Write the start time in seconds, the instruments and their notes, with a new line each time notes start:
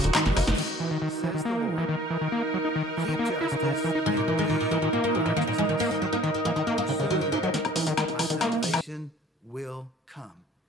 Already playing: ambient pad D#4 F#4
0.04 analog synth bass D#1, oud A#2, acid bass D#3, closed hi-hat
0.15 acid bass D#3, oud D#4, snare, clap, closed hi-hat, high woodblock
0.26 analog synth bass F#1, oud A#2, acid bass D#3, snare, closed hi-hat
0.37 analog synth bass F#1, acid bass D#3, oud D#4, open hi-hat, high woodblock
0.47 analog synth bass F#1, oud A#2, acid bass D#4, snare, closed hi-hat
0.58 acid bass D#3, ambient pad D#4 A#4, crash
0.76 acid bass E3, ambient pad A#4
0.91 acid bass D#3
0.99 acid bass D#3, ambient pad D#5
1.24 acid bass E3
1.34 acid bass D#3
1.45 acid bass A#3
1.67 acid bass D#3
1.78 acid bass E3
1.83 ambient pad D#6
1.89 acid bass D#3
2.10 acid bass E3
2.21 acid bass D#3
2.32 acid bass A#3
2.54 acid bass F#3
2.65 acid bass D#4
2.76 acid bass D#3
2.97 acid bass E3
3.08 acid bass D#3
3.19 acid bass A#3
3.41 acid bass E4
3.52 acid bass C#3
3.63 acid bass C#3
3.84 acid bass E3
3.95 acid bass D#4
4.06 acid bass D#3, oud G#3
4.17 oud A#2
4.28 oud A#2, acid bass E3
4.39 acid bass D#3, oud G#3
4.50 oud A#2, acid bass D#3
4.61 oud A#2
4.71 acid bass E3, oud A#3
4.82 oud A#2, acid bass D#3
4.93 oud A#2, acid bass A#3
5.04 oud A#3
5.15 oud A#2, acid bass D#3
5.26 oud A#2, acid bass E3
5.37 acid bass D#3, oud A#3
5.47 oud A#2
5.58 acid bass E3, oud G#3
5.69 oud A#2, acid bass D#3
5.80 oud A#3, acid bass A#3
5.91 oud D#3
6.02 oud D#3, acid bass F#3
6.13 oud A#3, acid bass D#4
6.24 acid bass D#3, oud D#3
6.34 oud D#3
6.45 acid bass E3, oud A#3
6.56 acid bass D#3, oud D#3
6.67 oud D#3, acid bass A#3
6.78 oud A#3
6.89 acid bass C#3, oud D#3
7.00 acid bass C#3, oud D#3
7.10 acid bass D#3, oud F#3
7.21 oud D#3
7.32 oud E3, acid bass D#4
7.43 oud D#3, acid bass F#3
7.54 acid bass D#3, ambient pad D#4 A#4, snare, closed hi-hat
7.65 analog synth bass D#1, closed hi-hat, high woodblock
7.76 analog synth bass D#1, acid bass E3, open hi-hat
7.87 analog synth bass D#1, acid bass D#3, closed hi-hat
7.97 acid bass D#3, snare, closed hi-hat, high woodblock
8.08 analog synth bass D#1, closed hi-hat
8.19 analog synth bass D#1, acid bass E3, open hi-hat, high woodblock
8.30 analog synth bass D#1, acid bass D#3, closed hi-hat
8.41 acid bass A#3, snare, closed hi-hat, high woodblock
8.52 analog synth bass D#1, closed hi-hat
8.63 analog synth bass D#1, acid bass D#3, open hi-hat
8.74 analog synth bass D#1, acid bass E3, closed hi-hat, high woodblock